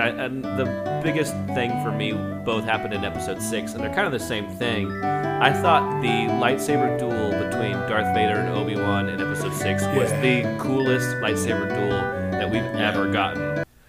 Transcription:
0.00 0.19 A2 medium
0.00 0.27 D4 medium
0.00 0.23 D5 medium
0.43 0.78 G2 medium
0.43 0.56 D4 medium
0.43 0.67 E5 medium
0.65 0.78 E4 medium
0.65 1.06 D5 medium
0.85 1.20 D3 medium
0.85 0.99 F#4 medium
1.06 1.19 E4 medium
1.06 1.28 C#5 medium
1.26 1.62 G2 medium
1.26 1.40 D4 medium
1.26 1.50 E5 medium
1.48 1.61 C#4 medium
1.48 1.92 F#5 medium
1.68 2.12 D3 medium
1.68 1.95 B3 medium
1.90 2.33 D5 medium
2.10 2.28 G2 medium
2.10 2.36 D4 medium
2.32 4.20 E5 medium
2.52 2.87 A2 medium
2.52 2.65 E4 medium
2.74 2.87 F#4 medium
2.94 3.29 E2 medium
2.94 3.07 G4 medium
3.15 3.28 F#4 medium
3.36 3.71 A2 medium
3.36 3.49 E4 medium
3.57 3.70 D4 medium
3.77 3.98 E2 medium
3.77 4.04 C#4 medium
3.99 4.18 C#2 medium
4.20 4.39 E2 medium
4.20 4.46 E4 medium
4.41 4.59 F#2 medium
4.61 4.96 G2 medium
4.61 4.87 D4 medium
4.61 6.65 G4 medium
4.84 6.01 E6 soft
4.90 6.04 A6 soft
4.95 6.07 B6 soft
5.02 5.38 D3 medium
5.02 5.16 D4 medium
5.02 5.25 F#5 medium
5.23 5.36 E4 medium
5.23 5.63 G5 medium
5.45 5.80 G2 medium
5.45 5.58 F#4 medium
5.63 5.92 G4 medium
5.63 5.84 B5 medium
5.85 6.22 D3 medium
5.85 6.03 A5 medium
6.04 6.20 F#4 medium
6.04 6.26 G5 medium
6.24 6.45 A2 medium
6.24 6.48 F#5 medium
6.28 6.41 E4 medium
6.47 6.62 D4 medium
6.47 6.66 E5 medium
6.67 7.04 B2 medium
6.67 6.95 D4 medium
6.67 7.11 A4 medium
6.67 6.89 F#5 medium
6.88 7.29 D5 medium
7.10 7.46 F#2 medium
7.10 7.24 D4 medium
7.10 8.36 B4 medium
7.29 7.45 E4 medium
7.29 7.69 D5 medium
7.52 7.88 B2 medium
7.52 7.65 F#4 medium
7.71 8.00 G4 medium
7.71 7.91 E5 medium
7.93 8.29 F#2 medium
7.93 8.32 F#5 medium
8.14 8.28 F#4 medium
8.34 8.53 B2 medium
8.34 8.48 E4 medium
8.34 8.76 A4 medium
8.55 8.69 D4 medium
8.76 9.13 G2 medium
8.76 9.03 D4 medium
8.76 9.16 B4 medium
9.18 9.54 D3 medium
9.18 9.32 D4 medium
9.18 9.42 B4 medium
9.40 9.53 E4 medium
9.40 9.62 F#4 medium
9.60 9.96 G2 medium
9.60 9.74 F#4 medium
9.60 10.03 D5 loud
9.60 10.78 B6 medium
9.82 10.08 G4 medium
10.02 10.38 D3 medium
10.02 10.59 C#5 medium
10.23 10.37 F#4 medium
10.43 10.62 A2 medium
10.43 10.57 E4 medium
10.64 10.78 D4 medium
10.80 11.05 A6 medium
10.84 11.21 B2 medium
10.84 11.12 D4 medium
10.84 11.30 B4 medium
11.28 11.63 F#2 medium
11.28 11.41 D4 medium
11.28 11.48 A4 medium
11.49 11.62 E4 medium
11.49 12.14 B4 medium
11.69 12.04 B2 medium
11.69 11.83 F#4 medium
11.91 12.17 G4 medium
12.11 12.46 F#2 medium
12.11 12.34 C#5 medium
12.32 12.45 F#4 medium
12.32 12.55 D5 medium
12.40 13.11 A6 soft
12.53 12.72 B2 medium
12.53 12.66 E4 medium
12.53 12.97 C#5 medium
12.73 12.92 A2 medium
12.73 12.87 D4 medium
12.94 13.29 G2 medium
12.94 13.20 D4 medium
12.94 13.63 B4 medium
13.35 13.63 D3 medium
13.35 13.49 D4 medium
13.35 13.63 D5 medium
13.56 13.63 E4 medium

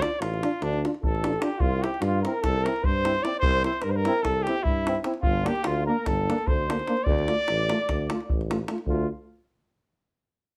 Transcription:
0.00 0.08 D4 medium
0.00 0.10 F4 medium
0.00 0.22 D5 loud
0.00 davul high medium
0.20 0.43 A1 medium
0.20 0.64 F4 medium
0.20 davul high medium
0.34 davul high soft
0.43 0.50 D4 medium
0.43 0.51 F4 medium
0.43 davul high medium
0.62 0.85 D2 loud
0.62 0.85 D4 loud
0.62 davul high medium
0.73 davul high soft
0.84 0.92 D4 medium
0.84 0.91 F4 medium
0.84 davul high medium
0.94 davul high soft
1.03 1.36 A1 medium
1.03 1.40 A4 medium
1.03 1.45 A4 medium
1.03 davul low medium
1.15 davul high soft
1.23 1.31 D4 medium
1.23 1.31 F4 medium
1.23 davul high medium
1.33 davul high soft
1.39 1.49 D4 medium
1.39 1.50 F4 medium
1.39 1.59 G4 medium
1.39 davul high medium
1.43 1.62 G4 medium
1.58 1.84 C2 loud
1.58 1.81 F4 medium
1.58 1.84 F4 loud
1.58 davul low loud
1.80 1.91 C4 medium
1.80 1.90 E4 medium
1.80 2.03 G4 medium
1.80 2.04 G4 medium
1.80 davul high medium
1.94 davul high soft
2.01 2.24 G2 loud
2.01 2.21 F4 medium
2.01 2.24 F4 medium
2.01 davul high medium
2.22 2.33 C4 medium
2.22 2.33 E4 medium
2.22 2.44 A#4 medium
2.22 davul high medium
2.42 2.67 C2 loud
2.42 2.67 A4 medium
2.42 2.66 A4 loud
2.42 davul high medium
2.42 davul low medium
2.64 2.73 C4 medium
2.64 2.73 E4 medium
2.64 2.87 A#4 loud
2.64 2.85 A#4 medium
2.64 davul high medium
2.76 davul high soft
2.83 3.17 G2 medium
2.83 3.24 C5 medium
2.83 3.25 C5 loud
2.83 davul low medium
3.04 3.12 C4 medium
3.04 3.13 E4 medium
3.04 davul high medium
3.15 davul high soft
3.22 3.32 C4 medium
3.22 3.31 E4 medium
3.22 3.38 D5 medium
3.22 3.39 D5 loud
3.22 davul high medium
3.34 3.60 C5 loud
3.34 davul high soft
3.40 3.66 C2 loud
3.40 3.62 C5 loud
3.40 davul low loud
3.61 3.71 C4 medium
3.61 3.85 C5 medium
3.61 davul high medium
3.65 3.73 E4 medium
3.65 3.84 C5 loud
3.73 davul high soft
3.82 4.07 G2 loud
3.82 3.93 A#4 medium
3.82 3.91 A#4 medium
3.82 davul high medium
3.89 3.98 C5 medium
3.96 4.25 A#4 loud
3.96 4.28 A#4 medium
4.05 4.14 C4 medium
4.05 4.13 E4 medium
4.05 davul high medium
4.23 4.47 C2 medium
4.23 4.44 A4 loud
4.23 4.46 A4 medium
4.23 davul high medium
4.23 davul low medium
4.43 4.65 G4 loud
4.43 4.65 G4 medium
4.47 4.55 C4 medium
4.47 4.55 E4 medium
4.47 davul high medium
4.58 davul high soft
4.63 4.96 G2 medium
4.63 4.98 E4 loud
4.63 4.98 E4 medium
4.63 davul low medium
4.87 4.94 C4 medium
4.87 4.95 E4 medium
4.87 davul high medium
4.95 davul high soft
5.04 5.12 C4 medium
5.04 5.13 E4 medium
5.04 davul high medium
5.14 davul high soft
5.21 5.47 G1 loud
5.21 5.46 F4 loud
5.21 5.49 F4 loud
5.21 davul low loud
5.44 5.53 A#3 medium
5.44 5.52 D4 medium
5.44 5.65 G4 medium
5.44 5.68 G4 loud
5.44 davul high medium
5.56 davul high soft
5.63 5.88 D2 loud
5.63 5.85 F4 medium
5.63 5.86 F4 medium
5.63 davul high medium
5.86 5.96 A#3 medium
5.86 5.94 D4 medium
5.86 6.07 A#4 medium
5.86 6.09 A#4 medium
6.05 6.30 G1 medium
6.05 6.52 A4 medium
6.05 6.49 A4 loud
6.05 davul high medium
6.05 davul low medium
6.28 6.36 A#3 medium
6.28 6.36 D4 medium
6.28 davul high medium
6.38 davul high soft
6.47 6.80 D2 medium
6.47 7.05 C5 loud
6.47 7.09 C5 medium
6.47 davul low medium
6.68 6.77 A#3 medium
6.68 6.75 D4 medium
6.68 davul high medium
6.79 davul high soft
6.87 6.95 A#3 medium
6.87 6.94 D4 medium
6.87 davul high medium
6.97 davul high soft
7.04 7.29 D2 loud
7.04 8.49 D5 loud
7.04 8.51 D5 medium
7.04 davul low loud
7.19 davul high soft
7.27 7.37 A3 medium
7.27 7.35 F4 medium
7.27 davul high medium
7.48 7.71 A1 loud
7.48 davul high medium
7.69 7.78 A3 medium
7.69 7.77 F4 medium
7.69 davul high medium
7.79 davul high soft
7.89 8.11 D2 loud
7.89 davul high medium
7.89 davul low medium
8.10 8.18 A3 medium
8.10 8.19 F4 medium
8.10 davul high medium
8.20 davul high soft
8.30 8.62 A1 medium
8.30 davul low medium
8.41 davul high soft
8.51 8.58 A3 medium
8.51 8.58 F4 medium
8.51 davul high medium
8.68 8.77 A3 medium
8.68 8.78 F4 medium
8.68 davul high medium
8.78 davul high soft
8.86 9.07 D2 loud
8.86 9.07 A3 medium
8.86 9.08 F4 medium
8.86 davul low medium

